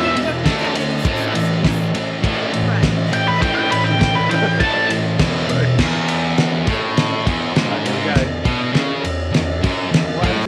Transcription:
Already playing: E2 B2 E3 E5
0.16 E2 B2, ride
0.44 D3 A3 D4, kick, snare, ride
0.75 D3 A3, ride
1.04 A2 E3 A3, kick, ride
1.34 A2 E3, ride
1.63 A2 E3, kick, snare, ride
1.94 A2 E3, ride
2.23 A2 E3 A3, kick, ride
2.53 A2 E3, ride
2.82 A2 E3, kick, snare, ride
3.12 A2 E3 G5, ride
3.28 B4
3.41 A2 E3 A3 G5, kick, ride
3.55 G5
3.71 A2 E3 B4, ride
3.84 G5
3.99 A2 E3 G5, kick, snare, ride
4.15 B4
4.29 A2 E3 G5, ride
4.59 A2 E3 A3 A5, kick, ride
4.89 A2 E3, ride
5.18 E2 B2 E3, kick, snare, ride
5.48 E2 B2, ride
5.78 E2, kick, snare, crash
6.08 ride
6.38 snare, ride
6.67 A2, kick, ride
6.97 snare, ride
7.26 E2, kick, ride
7.55 G#2, snare, ride
7.86 ride
8.14 E2, kick, snare, ride
8.44 B2, kick, ride
8.73 C#3, snare, ride
9.03 E2, ride
9.31 E2, snare, ride
9.62 F#2, kick, ride
9.92 E2, snare, ride
10.21 A2, kick, ride

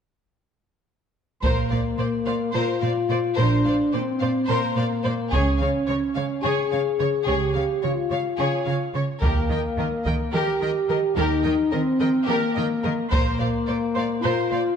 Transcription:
1.43 A#1 A#2 A#3 A#4 C5, taiko
1.70 A#2 C5 D5 F5
1.98 A#2 C5 D5
2.26 A#2 C5 D5 F5
2.53 A#2 F4 A#4 C5
2.82 A#2 C5 D5 F5
3.09 A#2 C5 D5
3.37 A#1 A#2 D4 A#4 C5
3.65 A#2 C5 D5 F5
3.93 A#2 C4 C5 D5
4.20 A#2 C5 D5 F5
4.48 A#2 A#3 A#4 C5
4.76 A#2 C5 D5 F5
5.04 A#2 C5 D5
5.30 C#2 C#3 C#4 G#4 C#5, taiko
5.59 C#3 C#5 F5
5.87 C#3 C#5
6.15 C#3 C#5 F5
6.43 C#3 G#4 C#5
6.71 C#3 C#5 F5
6.99 C#3 C#5
7.26 C#2 C#3 G4 G#4 C#5
7.54 C#3 C#5 F5
7.82 C#3 F4 C#5
8.10 C#3 C#5 F5
8.37 C#3 G#4 C#5
8.66 C#3 C#5 F5
8.94 C#3 C#5
9.21 D#2 D#3 A#3 G4 A#4, taiko
9.49 D#3 A#4 D#5 G5
9.77 D#3 A#4 D#5
10.05 D#3 A#4 D#5 G5, taiko
10.33 D#3 G4 A#4
10.61 D#3 A#4 D#5 G5
10.89 D#3 A#4 D#5
11.16 D#2 D#3 D#4 G4 A#4
11.44 D#3 A#4 D#5 G5
11.71 D#3 C4 A#4 D#5
12.00 D#3 A#4 D#5 G5
12.27 D#3 A#3 G4 A#4
12.55 D#3 A#4 D#5 G5
12.84 D#3 A#4 D#5
13.10 A#1 A#2 A#3 A#4 C5, taiko
13.39 A#2 C5 D5 F5
13.67 A#2 C5 D5
13.95 A#2 C5 D5 F5
14.22 A#2 F4 A#4 C5
14.50 A#2 C5 D5 F5

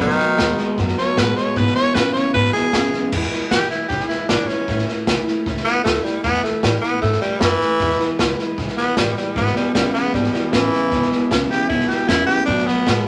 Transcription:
0.00 B1 B2 D#3 F#3 A3 B3 F#4
0.09 snare
0.18 B2 F#3 A3 B3 F#4, muted upright bass stroke, snare
0.38 D#2 B2 D#3 G#3 A3 B3 F#4, kick, snare, hi-hat pedal
0.58 B2 G#3 A3 B3 F#4, muted upright bass stroke, snare
0.77 F#2 B2 D#3 F#3 A3 B3 F#4, kick, snare
0.88 snare
0.97 B2 F#3 A3 B3 F#4 C#5, snare
1.16 A2 B2 D#3 G#3 A3 B3 F#4 B4, kick, snare, hi-hat pedal
1.36 B2 G#3 A3 B3 F#4 C#5, snare
1.55 E2 G#2 B2 E3 G#3 B3 E4 B4, kick, snare
1.66 snare
1.74 E2 B2 E3 G#3 B3 E4 C#5, snare
1.94 E2 B2 C#3 E3 G#3 B3 E4 B4, kick, snare, hi-hat pedal
2.13 E2 C#3 E3 G#3 B3 E4 C#5, muted upright bass stroke, snare
2.33 E2 G#2 B2 E3 G#3 B3 E4 B4, kick, snare
2.44 snare
2.53 E2 B2 E3 G#3 B3 E4 G#4, snare
2.72 E2 F#2 B2 C#3 E3 G#3 B3 E4, kick, snare, hi-hat pedal
2.92 E2 C#3 E3 G#3 B3 E4, muted upright bass stroke, snare
3.12 E2 B2 E3 G#3 B3 E4, kick, snare, crash
3.22 snare
3.31 E3 G#3 B3 E4, snare
3.51 A1 E2 B2 E3 G#3 B3 E4 G4, kick, snare, hi-hat pedal
3.70 E3 G#3 B3 E4, snare
3.88 B1 E3 G#3 B3 E4 G4, kick, snare
4.00 snare
4.08 E3 G#3 B3 E4, muted upright bass stroke, snare
4.29 A#1 E2 B2 E3 G#3 B3 D4 E4, kick, snare, hi-hat pedal
4.47 G#3 B3 C#4 E4, muted upright bass stroke, snare
4.51 E3
4.68 A1 A2 E3 A3 C#4 E4, kick, snare
4.78 snare
4.87 A3 C#4 E4, snare
5.07 B1 A2 E3 A3 C#4 E4, kick, snare, hi-hat pedal
5.26 A3 C#4 E4, muted upright bass stroke, snare
5.46 C#2 E3 A3 C#4 E4, kick, snare
5.57 snare
5.64 A3 B3 C#4 E4, muted upright bass stroke, snare
5.84 D2 A2 E3 A3 C#4 E4, kick, snare, hi-hat pedal
6.03 G3 A3 C#4 E4, snare
6.23 E2 A2 E3 A3 B3 C#4 E4, kick, snare
6.34 snare
6.43 A3 C#4 E4, snare
6.63 A2 E3 G3 A3 C#4 E4, kick, snare, hi-hat pedal
6.82 A3 B3 C#4 E4, muted upright bass stroke, snare
7.02 G#2 E3 A3 C#4 E4, kick, snare
7.12 snare
7.21 G3 A3 C#4 E4, snare
7.40 F#2 A2 E3 A3 C#4 E4, kick, snare, hi-hat pedal
7.60 A3 C#4 E4, snare
7.79 E2 B2 E3 G#3 B3 E4, kick, snare
7.90 snare
7.99 E3 G#3 B3 E4, muted upright bass stroke, snare
8.18 C#2 E2 B2 E3 G#3 B3 E4, kick, snare, hi-hat pedal
8.38 E3 G#3 B3 E4, muted upright bass stroke, snare
8.58 B1 E3 G#3 B3 E4, kick, snare
8.68 snare
8.77 E3 G#3 B3 E4, muted upright bass stroke, snare
8.97 A1 E2 B2 E3 G3 G#3 B3 E4, kick, snare, hi-hat pedal
9.17 E3 G3 G#3 B3 E4, snare
9.35 G#1 E2 B2 E3 G#3 B3 E4, kick, snare
9.46 snare
9.55 E2 B2 E3 G3 G#3 B3 E4, snare
9.74 B1 E2 B2 C#3 E3 G3 G#3 B3 E4, kick, snare, hi-hat pedal
9.93 E2 C#3 E3 G#3 B3 E4, muted upright bass stroke, snare
10.13 G#1 E2 B2 E3 G3 G#3 B3 E4, kick, snare
10.24 snare
10.32 E2 B2 E3 G3 G#3 B3 E4, snare
10.52 A1 E2 B2 C#3 E3 G#3 B3 E4, kick, snare, hi-hat pedal
10.71 E2 C#3 E3 G#3 B3 E4, snare
10.92 B1 E2 B2 E3 G#3 B3 E4, kick, snare
11.02 snare
11.10 E2 B2 E3 G#3 B3 E4, muted upright bass stroke, snare
11.30 C#2 E2 B2 C#3 E3 G#3 B3 E4, kick, snare, hi-hat pedal
11.50 E2 C#3 E3 G#3 B3 E4 G4, snare
11.69 B1 E2 B2 E3 G#3 B3 E4, kick, snare
11.80 snare
11.88 E2 B2 E3 G#3 B3 E4 G4, muted upright bass stroke, snare
12.08 E2 B2 C#3 E3 G#3 B3 E4, kick, snare, hi-hat pedal
12.26 E2 C#3 E3 G#3 B3 E4 G4, muted upright bass stroke, snare
12.45 B2 D#3 F#3 A3 B3 D4 F#4, kick, snare
12.58 snare
12.66 B2 F#3 A3 B3 F#4, muted upright bass stroke, snare
12.85 A2 B2 D#3 G#3 A3 B3 F#4, kick, snare, hi-hat pedal

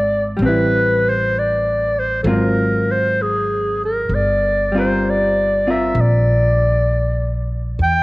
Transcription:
Already playing: G#1 F3 A3 D4 G4 D5
0.37 A1 G3
0.42 C4 B4
0.48 E4
1.09 C5
1.39 D5
1.99 C5
2.23 G#1 F#3 C4 A4
2.27 F4 A#4
2.92 C5
3.22 G#4
3.85 A#4
4.09 G1
4.14 D5
4.72 G3 C4 F4
4.78 A#4 C5
5.10 D5
5.67 C4 F4 A#4 E5
5.95 A#1
6.01 D5
7.79 E2 G5

